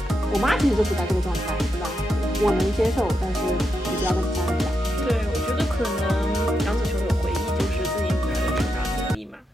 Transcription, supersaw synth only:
0.10 G#3 G#4 C5 D#5
4.10 D#4 F#4 A#4
8.10 C#4 F#4 C#5 D#5

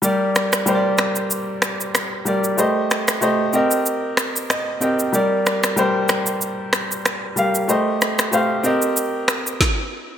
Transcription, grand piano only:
0.02 G3 G4 A#4 D5
0.66 G3 G4 A#4 C5
0.75 D5
2.25 G3 G4 A#4 D5
2.57 A3 G4 C5 D#5
3.21 A3 G4 C5 D#5
3.53 C4 G4 A#4 D#5
4.50 D#5
4.81 C4 G4 A#4 D#5 G5
5.12 G3 G4 A#4 D5
5.76 G3 G4 A#4 C5
7.36 G3 G4 A#4 F5
7.68 A3 G4 C5 D#5
8.32 A3 G4 C5 F5
8.63 C4 G4 A#4 D#5

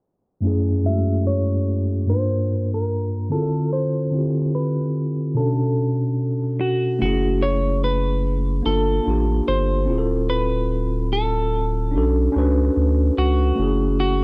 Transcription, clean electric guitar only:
0.86 E5
1.27 C#5
2.10 C5
2.74 A#4
3.32 A4
3.73 C5
4.55 B4
5.37 A4
6.61 F#4
7.02 F#4
7.43 C#5
7.84 B4
8.66 A4
9.48 C5
10.30 B4
11.13 A4
13.18 F#4
14.00 F#4

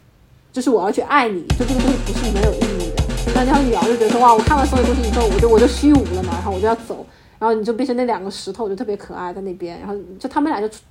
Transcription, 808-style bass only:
1.50 D1
1.78 D1
2.24 A1
2.52 D1
2.99 F1
3.26 F1
4.47 C2
4.75 C2
5.21 G1
5.49 C2
5.95 E2
6.23 E2
7.24 E2

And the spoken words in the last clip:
就是我要去爱你，就这个东西不是没有意义的。那然后女儿就觉得说，哇，我看完所有东西之后，我就我就虚无了嘛，然后我就要走，然后你就变成那两个石头，就特别可爱在那边，然后就他们俩就